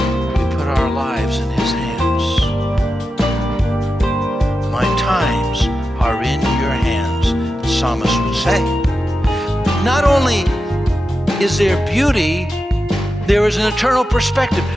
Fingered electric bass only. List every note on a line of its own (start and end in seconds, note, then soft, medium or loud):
0.00 0.29 C2 medium
0.37 1.01 E2 medium
1.17 1.59 C2 loud
1.59 1.91 A#1 medium
1.99 2.31 E2 medium
2.37 3.02 G1 medium
3.20 3.52 A#1 medium
3.60 4.24 G1 medium
4.41 4.73 G1 medium
4.79 5.12 A#1 loud
5.21 5.53 A#1 medium
5.62 6.12 C2 loud
6.25 6.39 D2 medium
6.43 6.75 C2 medium
6.82 7.47 E2 loud
7.63 7.96 C2 loud
8.04 8.36 A#1 loud
8.45 8.77 C2 medium
8.84 9.35 F1 medium
9.48 9.62 G#1 medium
9.66 9.98 F1 medium
10.05 10.38 F1 loud
10.70 10.84 G1 medium
10.88 11.05 F1 medium
11.09 11.24 F1 medium
11.50 11.65 G1 medium
11.68 11.86 F1 medium
11.91 12.05 G1 medium
12.09 12.59 F1 loud
12.71 12.86 G#1 medium
12.91 13.23 G1 medium
13.30 13.95 A#1 medium
14.11 14.43 G1 medium
14.50 14.75 F1 medium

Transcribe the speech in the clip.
we put our lives in His hands. My times are in your hands, the psalmist would say. Not only is there beauty, there is an eternal perspective.